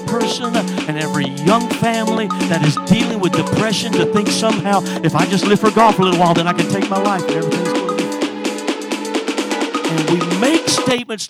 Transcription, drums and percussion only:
0.08 open hi-hat
0.21 snare, closed hi-hat
0.31 kick
0.44 open hi-hat, high woodblock
0.54 snare, open hi-hat
0.68 closed hi-hat
0.78 kick, snare
1.01 open hi-hat
1.14 closed hi-hat
1.24 kick
1.37 closed hi-hat
1.47 snare, open hi-hat
1.61 closed hi-hat
1.71 kick, snare
1.84 closed hi-hat
1.94 open hi-hat
2.07 closed hi-hat
2.17 kick
2.30 closed hi-hat, high woodblock
2.40 snare, open hi-hat
2.54 closed hi-hat
2.64 kick, snare
2.77 high woodblock
2.87 open hi-hat
3.00 snare, closed hi-hat
3.10 kick
3.23 closed hi-hat
3.33 snare, open hi-hat, high woodblock
3.47 closed hi-hat
3.57 kick, snare
3.70 closed hi-hat
3.80 open hi-hat
3.93 snare, closed hi-hat
4.03 kick
4.16 open hi-hat, high woodblock
4.27 snare, open hi-hat
4.40 closed hi-hat
4.50 kick, snare
4.73 open hi-hat
4.86 closed hi-hat
4.96 kick
5.09 closed hi-hat
5.19 snare, open hi-hat
5.33 closed hi-hat
5.43 kick, snare
5.56 closed hi-hat
5.66 snare, open hi-hat
5.79 closed hi-hat
5.89 kick, snare
6.03 closed hi-hat, high woodblock
6.13 snare, open hi-hat
6.26 closed hi-hat
6.36 kick, snare
6.49 high woodblock
6.59 snare, open hi-hat
6.72 closed hi-hat
6.82 kick, snare
6.96 closed hi-hat
7.06 snare, open hi-hat, high woodblock
7.19 closed hi-hat
7.29 kick, snare
7.42 closed hi-hat
7.52 snare, open hi-hat
7.65 closed hi-hat
7.75 kick, snare
7.89 open hi-hat, high woodblock
7.99 snare, open hi-hat
8.12 closed hi-hat
8.22 kick, snare
8.45 snare, open hi-hat
8.58 closed hi-hat
8.68 kick, snare
8.82 closed hi-hat
8.92 snare, open hi-hat
9.05 closed hi-hat
9.15 kick, snare
9.28 snare, closed hi-hat
9.38 snare, open hi-hat
9.51 snare, closed hi-hat
9.61 kick, snare
9.75 snare, closed hi-hat, high woodblock
9.85 snare, open hi-hat
9.98 snare, closed hi-hat
10.08 kick, snare
10.21 snare, high woodblock
10.31 snare, open hi-hat
10.44 snare, closed hi-hat
10.54 kick, snare
10.68 snare, closed hi-hat
10.78 snare, open hi-hat, high woodblock

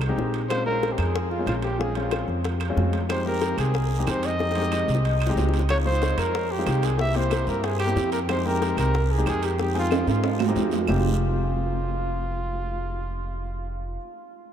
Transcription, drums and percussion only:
0.01 high bongo, high timbale, claves
0.19 high bongo, low bongo
0.34 high bongo, high timbale
0.50 high bongo, high timbale, claves
0.83 high bongo, high timbale
0.98 high bongo, high timbale, claves
1.16 high bongo
1.31 high bongo
1.47 high bongo, low bongo, high timbale, claves
1.62 high bongo, high timbale
1.81 high bongo
1.95 high timbale
2.11 high bongo, high timbale, claves
2.29 high bongo
2.44 high bongo, high timbale
2.60 high bongo, high timbale, claves
2.77 high bongo, low bongo, low timbale
2.93 high bongo, high timbale
3.09 high bongo, high timbale, long guiro, claves
3.42 high bongo, high timbale, short guiro
3.58 high bongo, high timbale, short guiro, claves
3.74 high bongo, long guiro
3.91 high bongo
4.07 high bongo, low bongo, high timbale, short guiro, claves
4.23 high bongo, high timbale, short guiro
4.39 high bongo, long guiro
4.51 high bongo
4.55 high timbale
4.62 high bongo
4.72 low bongo, high timbale, short guiro, claves
4.88 short guiro
4.95 low bongo
5.05 high timbale, long guiro
5.21 high timbale, claves
5.27 low bongo
5.37 low bongo, low timbale, short guiro
5.49 low bongo
5.54 high timbale, short guiro
5.59 low bongo
5.69 high bongo, high timbale, long guiro, claves
6.02 high bongo, high timbale, short guiro
6.18 high bongo, high timbale, short guiro, claves
6.35 high bongo, long guiro
6.51 high bongo
6.66 high bongo, low bongo, high timbale, short guiro, claves
6.83 high bongo, high timbale, short guiro
6.99 high bongo, long guiro
7.15 high timbale
7.31 high bongo, high timbale, short guiro, claves
7.47 high bongo, short guiro
7.64 high bongo, high timbale, long guiro
7.79 high bongo, high timbale, claves
7.96 high bongo, low bongo, short guiro
8.12 high bongo, high timbale, short guiro
8.29 high bongo, high timbale, long guiro, claves
8.62 high bongo, high timbale, short guiro
8.77 high bongo, high timbale, short guiro, claves
8.94 high bongo, long guiro
9.11 high bongo
9.26 high bongo, low bongo, high timbale, short guiro, claves
9.42 high bongo, high timbale, short guiro
9.58 high bongo, long guiro
9.76 high timbale
9.91 high bongo, high timbale, short guiro, claves
10.08 high bongo, high timbale, short guiro
10.24 high bongo, high timbale, long guiro
10.39 high bongo, low timbale, claves
10.56 high bongo, low bongo, low timbale, short guiro
10.71 high bongo, low timbale, short guiro
10.87 low bongo, low timbale, long guiro, claves

